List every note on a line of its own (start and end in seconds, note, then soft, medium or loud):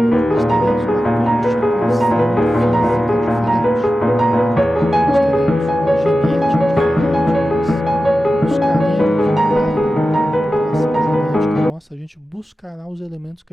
0.00 0.15 A#2 soft
0.00 0.15 A#3 soft
0.00 0.15 F#4 soft
0.00 0.15 A#4 soft
0.00 0.16 A#5 soft
0.11 2.32 D#2 medium
0.11 0.42 B4 soft
0.30 0.61 G#4 soft
0.37 0.78 A#2 soft
0.50 0.80 A#5 medium
0.60 1.02 B3 soft
0.67 0.99 B4 soft
0.88 1.19 G#4 soft
1.05 1.36 A#2 soft
1.26 1.56 A#5 soft
1.44 1.74 B4 soft
1.62 1.93 G#4 medium
1.81 2.10 A#2 soft
1.88 2.27 B3 soft
2.01 2.30 A#5 soft
2.11 2.51 A#2 soft
2.19 2.48 B4 soft
2.37 4.53 D#2 medium
2.37 2.66 G#4 medium
2.54 2.82 A#2 soft
2.61 3.00 B3 soft
2.73 3.02 A#5 medium
2.83 3.23 A#2 soft
2.89 3.20 B4 soft
3.09 3.39 G#4 soft
3.27 3.57 A#2 soft
3.47 3.77 A#5 soft
3.64 3.94 B4 soft
3.83 4.13 G#4 medium
4.02 4.31 A#2 soft
4.07 4.47 B3 soft
4.19 4.49 A#5 medium
4.33 4.57 A#2 soft
4.37 4.56 B4 soft
4.57 6.74 E2 medium
4.57 4.86 C#5 medium
4.76 5.05 G#4 soft
4.82 5.21 E3 soft
4.93 5.22 G#5 medium
5.08 5.46 C#4 soft
5.14 5.42 C#5 soft
5.33 5.61 G#4 medium
5.48 5.78 E3 medium
5.68 5.97 G#5 soft
5.87 6.16 C#5 medium
6.06 6.35 G#4 medium
6.24 6.52 E3 soft
6.30 6.69 C#4 soft
6.42 6.71 G#5 medium
6.54 6.93 E3 medium
6.60 6.90 C#5 medium
6.77 8.96 E2 medium
6.77 7.07 G#4 medium
6.77 8.96 C#6 soft
6.77 8.98 G#6 soft
6.97 7.26 E3 medium
7.02 7.42 C#4 medium
7.14 7.44 G#5 medium
7.27 7.67 E3 soft
7.34 7.64 C#5 medium
7.51 7.81 G#4 medium
7.69 7.99 E3 medium
7.87 8.17 G#5 soft
8.05 8.36 C#5 medium
8.25 8.55 G#4 medium
8.42 8.73 E3 soft
8.51 8.91 C#4 medium
8.62 8.92 G#5 medium
8.74 9.00 E3 soft
8.80 9.00 C#5 medium
8.99 11.31 G#2 medium
8.99 9.30 B4 medium
9.19 9.49 G#4 medium
9.26 9.66 D#3 medium
9.37 9.67 A#5 medium
9.50 9.91 B3 soft
9.56 9.87 B4 soft
9.77 10.07 G#4 soft
9.96 10.27 D#3 soft
10.14 10.46 A#5 soft
10.33 10.66 B4 soft
10.52 10.85 G#4 medium
10.73 11.05 D#3 soft
10.80 11.24 B3 soft
10.94 11.27 A#5 medium
11.06 11.51 D#3 soft
11.13 11.47 B4 soft
11.34 11.70 G#2 medium
11.34 11.68 G#4 soft
11.56 11.70 D#3 soft
11.64 11.70 B3 soft